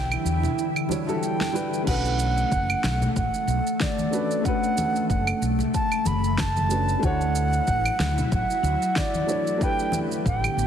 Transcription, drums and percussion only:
0.12 claves, shaker
0.26 shaker
0.43 low conga, shaker
0.59 shaker
0.76 claves, shaker
0.89 high conga, shaker
1.09 shaker
1.23 shaker
1.40 snare, high conga
1.56 shaker
1.74 shaker
1.87 kick, crash, shaker
2.05 shaker
2.19 shaker
2.38 shaker
2.52 kick, shaker
2.70 claves, shaker
2.84 snare, shaker
3.02 low conga, shaker
3.16 kick, shaker
3.34 shaker
3.48 shaker
3.67 shaker
3.80 kick, snare, shaker
3.98 high conga, shaker
4.13 shaker
4.31 shaker
4.45 kick, shaker
4.63 shaker
4.77 high conga, shaker
4.96 shaker
5.10 kick, shaker
5.27 claves, shaker
5.42 shaker
5.59 low conga, shaker
5.74 kick, shaker
5.92 claves, shaker
6.05 high conga, shaker
6.24 shaker
6.38 kick, snare, shaker
6.56 high conga, shaker
6.70 shaker
6.88 shaker
7.03 kick, shaker
7.21 shaker
7.35 shaker
7.53 shaker
7.67 kick, shaker
7.85 claves, shaker
8.00 snare, shaker
8.18 low conga, shaker
8.32 kick, shaker
8.50 shaker
8.64 shaker
8.82 shaker
8.96 kick, snare, shaker
9.14 high conga, shaker
9.29 shaker
9.47 shaker
9.61 kick, shaker
9.79 shaker
9.92 high conga, shaker
10.12 shaker
10.26 kick, shaker
10.44 claves, shaker
10.59 shaker

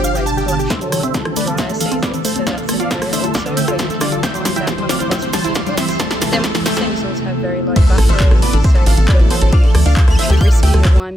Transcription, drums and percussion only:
0.04 cabasa
0.15 cabasa
0.27 cabasa
0.38 cabasa
0.48 cabasa
0.59 cabasa
0.70 kick, snare, closed hi-hat, cabasa
0.81 closed hi-hat, cabasa
0.92 cross-stick, open hi-hat, cabasa
1.03 closed hi-hat, cabasa
1.14 kick, snare, closed hi-hat, cabasa
1.25 cross-stick, closed hi-hat
1.36 open hi-hat, cabasa
1.47 closed hi-hat, cabasa
1.57 kick, snare, closed hi-hat, cabasa
1.69 closed hi-hat, cabasa
1.81 open hi-hat, cabasa
1.92 closed hi-hat, cabasa
2.03 kick, snare, closed hi-hat, cabasa
2.14 closed hi-hat, cabasa
2.25 open hi-hat, cabasa
2.36 closed hi-hat, cabasa
2.47 kick, snare, closed hi-hat, cabasa
2.58 closed hi-hat, cabasa
2.69 cross-stick, open hi-hat, cabasa
2.80 closed hi-hat, cabasa
2.91 kick, snare, closed hi-hat, cabasa
3.02 cross-stick, open hi-hat, cabasa
3.13 open hi-hat, cabasa
3.24 closed hi-hat, cabasa
3.34 kick, snare, closed hi-hat, cabasa
3.46 closed hi-hat, cabasa
3.57 open hi-hat, cabasa
3.68 cross-stick, closed hi-hat, cabasa
3.79 kick, snare, closed hi-hat, cabasa
3.90 closed hi-hat, cabasa
4.01 cross-stick, open hi-hat, cabasa
4.12 closed hi-hat, cabasa
4.23 kick, snare, closed hi-hat, cabasa
4.34 closed hi-hat, cabasa
4.45 snare, open hi-hat, cabasa
4.56 closed hi-hat, cabasa
4.67 kick, snare, closed hi-hat, cabasa
4.78 closed hi-hat
4.89 snare, open hi-hat, cabasa
5.00 closed hi-hat, cabasa
5.11 kick, snare, closed hi-hat, cabasa
5.22 closed hi-hat, cabasa
5.33 snare, open hi-hat, cabasa
5.44 closed hi-hat, cabasa
5.55 kick, snare, closed hi-hat, cabasa
5.66 closed hi-hat, cabasa
5.77 snare, open hi-hat, cabasa
5.88 closed hi-hat, cabasa
5.99 kick, snare, closed hi-hat, cabasa
6.11 snare, closed hi-hat, cabasa
6.22 snare, open hi-hat, cabasa
6.32 snare, closed hi-hat, cabasa
6.44 kick, snare, closed hi-hat, cabasa
6.55 snare, open hi-hat, cabasa
6.66 snare, open hi-hat, cabasa
6.77 snare, closed hi-hat, cabasa
7.76 kick, closed hi-hat, crash
7.87 closed hi-hat
7.98 cross-stick, open hi-hat
8.09 closed hi-hat
8.20 kick, clap, closed hi-hat
8.31 cross-stick, closed hi-hat
8.42 open hi-hat
8.53 closed hi-hat
8.64 kick, closed hi-hat
8.75 closed hi-hat
8.86 open hi-hat
8.97 closed hi-hat
9.08 kick, clap, closed hi-hat
9.19 closed hi-hat
9.30 open hi-hat
9.41 closed hi-hat
9.53 kick, closed hi-hat
9.64 closed hi-hat
9.75 cross-stick, open hi-hat
9.86 closed hi-hat
9.97 kick, clap, closed hi-hat
10.08 cross-stick, open hi-hat
10.19 open hi-hat
10.30 closed hi-hat
10.41 kick, closed hi-hat
10.52 closed hi-hat
10.63 open hi-hat
10.74 cross-stick, closed hi-hat
10.85 kick, clap, closed hi-hat
10.96 closed hi-hat

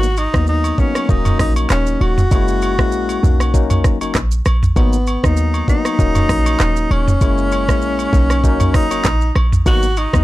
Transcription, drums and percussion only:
0.03 shaker
0.17 high agogo, shaker
0.34 kick, cross-stick, shaker
0.47 shaker
0.64 high agogo, shaker
0.78 kick, shaker
0.95 cross-stick, high agogo, shaker
1.09 kick, shaker
1.25 mid tom, high agogo, shaker
1.39 kick, cross-stick, open hi-hat, shaker
1.56 high agogo, shaker
1.70 cross-stick, clap, shaker
1.86 shaker
2.01 high agogo
2.18 mid tom, shaker
2.31 kick, high agogo, shaker
2.48 shaker
2.62 high agogo, shaker
2.79 kick, cross-stick, shaker
2.92 shaker
3.09 high agogo, shaker
3.23 mid tom, shaker
3.40 cross-stick, high agogo, shaker
3.54 kick, shaker
3.70 mid tom, high agogo, shaker
3.84 kick, cross-stick, shaker
4.01 high agogo, shaker
4.15 kick, cross-stick, clap, shaker
4.31 shaker
4.45 cross-stick, high agogo, shaker
4.63 mid tom, shaker
4.76 kick, high agogo, shaker
4.93 shaker
5.07 high agogo, shaker
5.24 kick, cross-stick, shaker
5.37 shaker
5.54 high agogo, shaker
5.68 kick, shaker
5.85 cross-stick, high agogo, shaker
5.99 kick, shaker
6.15 mid tom, high agogo, shaker
6.29 kick, cross-stick, open hi-hat, shaker
6.46 high agogo, shaker
6.60 cross-stick, clap, shaker
6.76 shaker
6.91 high agogo
7.08 mid tom, shaker
7.21 kick, high agogo, shaker
7.38 shaker
7.52 high agogo, shaker
7.69 kick, cross-stick, shaker
7.82 shaker
7.99 high agogo, shaker
8.13 kick, shaker
8.30 cross-stick, high agogo, shaker
8.44 kick, shaker
8.60 mid tom, high agogo, shaker
8.74 kick, cross-stick, open hi-hat, shaker
8.91 high agogo, shaker
9.05 kick, cross-stick, clap, shaker
9.21 shaker
9.35 cross-stick, high agogo
9.52 mid tom, shaker
9.66 kick, high agogo, shaker
9.83 shaker
9.96 high agogo, shaker
10.13 kick, cross-stick, shaker

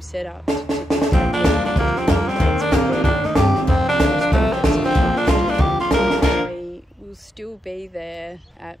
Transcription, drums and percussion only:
0.48 snare
0.69 snare
0.90 snare
1.02 snare
1.12 kick, snare
1.32 snare
1.44 kick, snare, hi-hat pedal
1.64 snare
1.76 kick, snare
1.96 snare
2.08 kick, snare, hi-hat pedal
2.28 snare
2.35 snare
2.40 kick, snare
2.60 snare
2.72 kick, snare, hi-hat pedal
2.92 snare
3.04 kick, snare
3.23 snare
3.35 kick, snare, hi-hat pedal
3.55 snare
3.68 kick, snare
3.88 snare
4.00 kick, snare, hi-hat pedal
4.20 snare
4.32 kick, snare
4.52 snare
4.64 kick, snare, hi-hat pedal
4.83 snare
4.90 snare
4.96 kick, snare
5.16 snare
5.28 kick, snare, hi-hat pedal
5.47 snare
5.53 snare
5.59 kick, snare
5.79 snare
5.91 kick, snare, hi-hat pedal
6.10 snare
6.22 kick, snare, crash

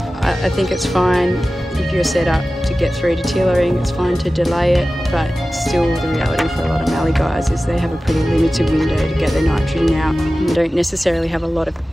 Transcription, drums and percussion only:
0.23 kick, crash
0.53 snare, closed hi-hat
0.84 snare, closed hi-hat, tambourine
1.13 closed hi-hat
1.44 kick, closed hi-hat
1.74 closed hi-hat
2.05 snare, closed hi-hat, tambourine
2.34 kick, closed hi-hat
2.64 kick, closed hi-hat
2.94 closed hi-hat
3.24 snare, closed hi-hat, tambourine
3.55 closed hi-hat
3.85 kick, closed hi-hat
4.15 closed hi-hat
4.45 snare, closed hi-hat, tambourine
4.75 kick, closed hi-hat
5.05 kick, closed hi-hat
5.36 closed hi-hat
5.66 snare, closed hi-hat, tambourine
5.95 closed hi-hat
6.26 kick, closed hi-hat
6.56 closed hi-hat
6.87 snare, closed hi-hat, tambourine
7.17 kick, closed hi-hat
7.47 kick, closed hi-hat
7.78 closed hi-hat
8.07 kick, snare, closed hi-hat, tambourine
8.38 closed hi-hat
8.67 kick, closed hi-hat
8.97 closed hi-hat
9.27 snare, closed hi-hat, tambourine
9.57 kick, closed hi-hat
9.88 kick, closed hi-hat
10.18 snare, closed hi-hat
10.48 snare, closed hi-hat, tambourine

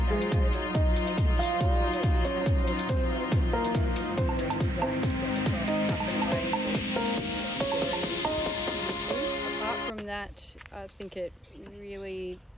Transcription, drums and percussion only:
0.22 closed hi-hat
0.32 kick, closed hi-hat
0.53 open hi-hat
0.75 kick, closed hi-hat
0.96 closed hi-hat
1.07 closed hi-hat
1.18 kick, closed hi-hat
1.60 kick, closed hi-hat
1.93 closed hi-hat
2.03 kick, closed hi-hat
2.25 open hi-hat
2.46 kick, closed hi-hat
2.68 closed hi-hat
2.79 closed hi-hat
2.89 kick, closed hi-hat
3.32 kick, closed hi-hat
3.65 closed hi-hat
3.75 kick, closed hi-hat
3.96 open hi-hat
4.18 kick, closed hi-hat
4.29 low woodblock
4.39 closed hi-hat
4.50 closed hi-hat, low woodblock
4.60 kick, closed hi-hat
4.82 low woodblock
5.03 kick, closed hi-hat
5.36 closed hi-hat
5.46 kick, closed hi-hat
5.68 open hi-hat
5.89 kick, closed hi-hat
6.00 low woodblock
6.10 closed hi-hat
6.22 closed hi-hat, low woodblock
6.32 kick, closed hi-hat
6.53 low woodblock
6.75 kick, closed hi-hat
7.07 closed hi-hat
7.18 kick, closed hi-hat
7.39 open hi-hat
7.60 kick, closed hi-hat
7.72 low woodblock
7.82 kick, closed hi-hat
7.93 closed hi-hat, low woodblock
8.03 kick, closed hi-hat
8.25 kick, low woodblock
8.46 kick, closed hi-hat
8.68 kick
8.79 closed hi-hat
8.89 kick, closed hi-hat
9.10 kick, open hi-hat

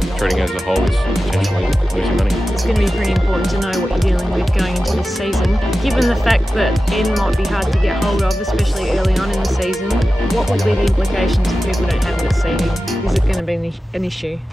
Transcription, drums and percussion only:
0.02 snare, closed hi-hat
0.19 closed hi-hat
0.30 tambourine
0.47 closed hi-hat
0.59 cross-stick, closed hi-hat
0.76 closed hi-hat
0.87 kick, cross-stick
1.16 snare, closed hi-hat
1.33 closed hi-hat
1.44 cross-stick, tambourine
1.73 kick, closed hi-hat
1.90 closed hi-hat
2.19 kick, closed hi-hat
2.30 snare, closed hi-hat
2.47 closed hi-hat
2.59 cross-stick, tambourine
2.76 kick, closed hi-hat
2.87 snare, closed hi-hat
3.05 closed hi-hat
3.16 kick, cross-stick
3.44 snare, closed hi-hat
3.62 closed hi-hat
3.73 tambourine
4.02 kick, closed hi-hat
4.19 closed hi-hat
4.48 kick, closed hi-hat
4.59 snare, closed hi-hat
4.76 closed hi-hat
4.88 tambourine
5.05 closed hi-hat
5.16 cross-stick, closed hi-hat
5.33 closed hi-hat
5.45 kick, cross-stick
5.73 snare, closed hi-hat
5.90 closed hi-hat
6.02 cross-stick, tambourine
6.30 kick, closed hi-hat
6.48 closed hi-hat
6.76 kick, closed hi-hat
6.88 snare, closed hi-hat
7.05 closed hi-hat
7.16 cross-stick, tambourine
7.26 cross-stick
7.33 kick, cross-stick, closed hi-hat
7.45 snare, closed hi-hat
7.62 closed hi-hat
7.73 kick, cross-stick
8.02 snare, closed hi-hat
8.19 kick, closed hi-hat
8.31 tambourine
8.59 kick, closed hi-hat, crash
8.76 closed hi-hat
9.05 kick, closed hi-hat
9.16 snare, closed hi-hat
9.34 closed hi-hat
9.45 tambourine
9.62 closed hi-hat
9.73 cross-stick, closed hi-hat
9.91 closed hi-hat
10.02 kick, cross-stick
10.30 snare, closed hi-hat
10.48 closed hi-hat
10.59 cross-stick, tambourine
10.88 kick, closed hi-hat
11.05 closed hi-hat
11.33 kick, closed hi-hat
11.45 snare, closed hi-hat
11.62 closed hi-hat
11.73 cross-stick, tambourine
11.91 kick, closed hi-hat
12.02 snare, closed hi-hat
12.19 closed hi-hat
12.30 kick, cross-stick
12.59 snare, closed hi-hat
12.76 closed hi-hat
12.88 tambourine
13.16 kick, closed hi-hat
13.33 closed hi-hat

